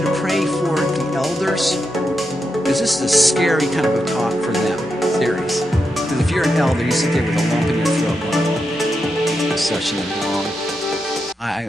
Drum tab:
HH |xxoxxxoxxxoxxxox|xxoxxxoxxxoxxxox|xxoxxxoxxxoxxxox|xxoxxxoxxxoxxxox|
SH |----------------|----------------|----------------|x-xxx-xxx-xxx-xx|
BD |----------------|----------------|----------------|o---o---o---o---|

HH |xxoxxxoxxxoxxxox|xxoxxxoxxxoxxxox|
SH |x-xxx-xxx-xxx-xx|x-xxx-xxx-xxx-xx|
BD |o---o---o---o---|o-o-o-o-o-o-o-o-|